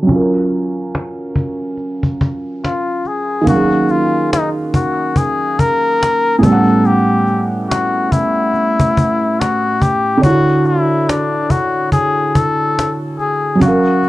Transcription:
0.02 3.40 F#3 medium
0.07 3.42 C#4 medium
0.07 cajon bass loud
0.11 3.44 F4 medium
0.16 3.46 A#4 medium
0.51 cajon slap soft
0.95 cajon slap loud
1.36 cajon bass medium
1.77 cajon slap soft
2.03 cajon bass medium
2.21 cajon bass medium
2.65 3.09 F4 medium
2.65 cajon slap loud
3.05 3.48 G#4 medium
3.05 cajon slap soft
3.41 6.36 D#3 medium
3.41 6.37 A#3 medium
3.47 6.39 C#4 medium
3.47 3.92 F#4 loud
3.47 6.40 F5 medium
3.47 cajon bass loud
3.52 6.41 F#3 medium
3.52 6.43 G#4 medium
3.88 4.32 F4 loud
3.88 cajon slap soft
4.33 4.49 D#4 medium
4.33 cajon slap loud
4.74 5.19 F#4 loud
4.74 cajon bass medium
5.16 5.61 G#4 loud
5.16 cajon bass loud
5.59 6.38 A#4 loud
5.59 cajon bass medium
6.03 cajon slap loud
6.38 9.75 A2 medium
6.38 9.76 G3 medium
6.38 6.45 G#4 medium
6.43 9.78 B3 medium
6.43 6.88 A4 loud
6.43 cajon bass loud
6.48 9.80 C#4 medium
6.48 9.81 F#5 medium
6.85 7.46 G4 loud
6.85 cajon slap soft
7.27 cajon slap soft
7.70 8.13 F#4 loud
7.70 cajon slap loud
8.12 9.41 E4 loud
8.12 cajon bass medium
8.54 cajon slap soft
8.80 cajon bass loud
8.97 cajon bass loud
9.40 9.83 F#4 loud
9.40 cajon slap loud
9.82 10.23 G4 loud
9.82 cajon bass medium
10.17 13.54 D3 medium
10.22 10.68 F#4 loud
10.22 13.57 C#5 medium
10.22 cajon bass loud
10.26 13.59 E4 medium
10.30 13.61 F#4 medium
10.65 11.11 E4 medium
10.65 cajon slap soft
11.09 11.52 D4 medium
11.09 cajon slap loud
11.50 11.92 F#4 medium
11.50 cajon bass medium
11.92 12.37 G#4 loud
11.92 cajon bass medium
12.35 12.96 A4 loud
12.35 cajon bass loud
12.79 cajon slap loud
13.19 13.59 G#4 loud
13.19 cajon slap soft
13.55 14.08 F#3 medium
13.60 14.08 C#4 medium
13.60 14.08 F#4 loud
13.60 cajon bass loud
13.64 14.08 F5 medium
13.68 14.08 A#4 medium
14.03 cajon slap soft

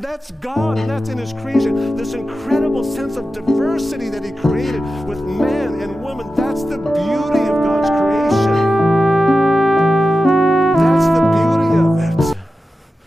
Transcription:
0.56 4.40 A2 soft
1.54 2.48 A3 soft
1.54 2.48 C#4 soft
1.54 2.48 G4 soft
2.50 3.44 A3 soft
2.50 3.44 C#4 soft
2.50 3.45 G4 soft
3.47 4.41 A3 soft
3.47 4.41 C#4 soft
3.47 4.41 G4 soft
4.44 8.27 D2 soft
5.39 6.34 A3 soft
5.39 6.34 D4 soft
5.39 6.34 E4 soft
6.37 7.31 A3 soft
6.37 7.31 D4 soft
6.37 7.32 E4 soft
6.86 8.33 D4 medium
6.86 7.31 D5 soft
7.34 8.28 A3 soft
7.34 8.28 D4 soft
7.34 8.28 E4 soft
7.34 7.79 E5 soft
7.83 8.28 G5 soft
8.31 11.21 A2 soft
8.31 10.27 G4 medium
8.79 9.75 E3 soft
9.28 10.23 C#4 soft
9.77 10.72 E3 soft
10.24 12.14 C#4 soft
10.24 10.76 F#4 medium
10.74 11.69 E3 soft
10.74 11.92 E4 medium
11.22 12.16 A2 soft
11.70 12.17 E3 soft
12.19 12.33 D2 soft
12.19 12.33 A4 medium

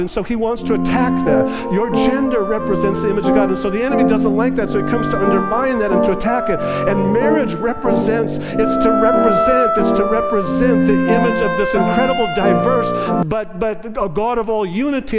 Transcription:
0.57 1.15 F2 soft
0.57 1.55 F4 medium
1.25 1.42 A3 soft
1.25 1.41 C4 soft
1.58 1.94 A#4 soft
1.92 2.08 A3 soft
1.92 2.08 C4 soft
1.92 2.09 C4 soft
1.92 2.25 C5 soft
2.25 2.58 D5 medium
2.58 3.13 E2 soft
2.58 2.91 C5 medium
2.92 3.26 A4 soft
3.23 3.39 G3 soft
3.23 3.40 C4 soft
3.23 4.24 G4 soft
3.90 4.46 F2 soft
3.90 4.06 A3 soft
3.90 4.06 C4 soft
3.90 4.06 F4 soft
4.57 5.12 G1 medium
4.57 5.58 G4 medium
5.22 5.39 G3 soft
5.22 5.39 A#3 soft
5.22 5.38 D4 soft
5.57 5.92 C5 medium
5.90 6.06 G3 soft
5.90 6.06 A#3 soft
5.90 6.07 D4 soft
5.90 6.26 D5 medium
6.25 6.56 E5 medium
6.56 7.10 F#1 medium
6.56 6.91 D5 medium
6.89 7.23 A#4 medium
7.21 7.37 D3 soft
7.21 7.37 A3 soft
7.21 7.37 D4 soft
7.21 8.17 A4 medium
7.84 8.38 G1 medium
7.84 8.01 G3 soft
7.84 8.01 A#3 soft
7.84 8.00 D4 soft
8.48 9.02 C2 medium
8.48 9.74 E5 medium
9.12 9.29 G3 soft
9.12 9.29 A#3 soft
9.12 9.28 E4 soft
9.77 9.94 G3 medium
9.77 9.94 A#3 medium
9.77 9.93 E4 soft
9.77 10.42 D5 medium
10.43 10.97 F2 medium
10.43 11.78 C5 medium
11.07 11.24 F3 soft
11.07 11.24 A3 soft
11.07 11.23 F4 soft
11.75 11.92 F3 soft
11.75 11.92 A3 soft
11.75 11.91 F4 medium
11.75 12.40 F5 medium
12.41 12.96 A#1 medium
12.41 12.57 F3 soft
12.41 12.57 A#3 soft
12.41 12.58 F4 soft
12.41 13.08 D5 medium
13.06 13.23 C2 soft
13.06 13.23 F3 soft
13.06 13.22 A3 soft
13.06 13.23 F4 soft
13.06 13.23 A4 medium

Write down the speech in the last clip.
And so he wants to attack that. Your gender represents the image of God. And so the enemy doesn't like that. So he comes to undermine that and to attack it. And marriage represents, it's to represent, it's to represent the image of this incredible, diverse, but, but a God of all unity.